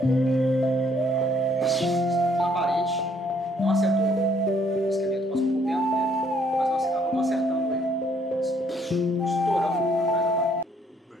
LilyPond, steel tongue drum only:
<<
  \new Staff \with { instrumentName = "Steel tongue drum" } { \time 6/8 \key f \lydian \tempo 4. = 68 << { c''4 r8 c''4 c''8~ | c''8 r4 f''4 f''8~ | f''8 r4 g'4 g'8~ | g'8 r4 c''4 c''8~ |
c''4 r8 c''4 c''8~ | c''8 r4 f'4 f''8 | } \\ { c'4 e''4 c''4 | f'4 a''4 f''4 | g4 b'4 g'4 | c'4 e''4 c''4 |
c'4 e''4 c''4 | f'4 a''4 a''4 | } >> }
  \new Staff \with { instrumentName = "Steel tongue drum" } { \clef bass \time 6/8 \key f \lydian c2. | f2. | r2. | r2. |
r2. | f2. | }
>>